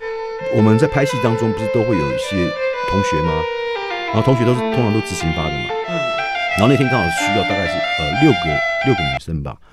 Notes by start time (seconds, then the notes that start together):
Already playing: A4
0.41 C5
0.58 A4
0.91 C5
1.09 B4
1.25 A4
1.59 C5
1.93 B4
2.10 C5
2.24 D5
2.58 C5
2.75 B4
3.26 A#4
3.75 G4
3.90 F4
4.08 E4
4.56 A3
4.72 G4
5.20 F4
5.69 A4
5.85 E5
6.18 G5
6.35 F5
6.50 E5
6.83 G5
7.17 D4 F5
7.50 D5
7.66 E5
7.83 F5
8.15 G5
8.32 F5
8.48 E5
8.81 G5
8.98 F5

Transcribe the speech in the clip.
我们在拍戏当中不是都会有一些同学吗？然后同学都是通常都执行发的嘛，嗯然后那天刚好是需要大概是呃六个六个女生吧，